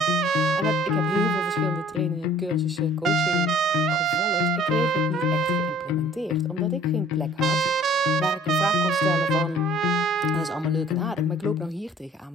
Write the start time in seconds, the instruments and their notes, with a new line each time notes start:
Already playing: trumpet D#5
0.08 clean electric guitar F3
0.23 trumpet C#5
0.35 clean electric guitar D#3
0.62 clean electric guitar D#3, trumpet C5
0.89 clean electric guitar D#3, trumpet G#4
1.16 clean electric guitar F3
1.57 clean electric guitar D#3
1.97 clean electric guitar D#3
2.24 clean electric guitar F3
2.51 clean electric guitar D#3
2.78 clean electric guitar D#3
3.05 clean electric guitar D#3, trumpet F5
3.33 clean electric guitar F3
3.47 trumpet D#5
3.74 clean electric guitar D#3
3.88 trumpet F5
4.13 muted clean electric guitar stroke
4.40 clean electric guitar F3
4.58 trumpet D#5
4.68 clean electric guitar D#3, trumpet C5
4.96 clean electric guitar D#3
5.14 trumpet C5
5.22 clean electric guitar D#3
5.49 clean electric guitar F3
5.90 clean electric guitar D#3
6.31 clean electric guitar D#3
6.58 clean electric guitar F3
6.84 clean electric guitar D#3
7.11 clean electric guitar D#3
7.39 clean electric guitar D#3, trumpet C5
7.66 muted clean electric guitar stroke
7.83 trumpet C#5
8.06 clean electric guitar D#3
8.22 trumpet D#5
8.47 clean electric guitar D#3, trumpet D#5
8.74 clean electric guitar F3
8.89 trumpet C#5
9.01 clean electric guitar D#3
9.29 clean electric guitar D#3, trumpet C5
9.56 clean electric guitar D#3, trumpet G#4
9.83 clean electric guitar F3
10.23 clean electric guitar D#3
10.64 clean electric guitar D#3
10.91 clean electric guitar F3
11.18 clean electric guitar D#3
11.44 clean electric guitar D#3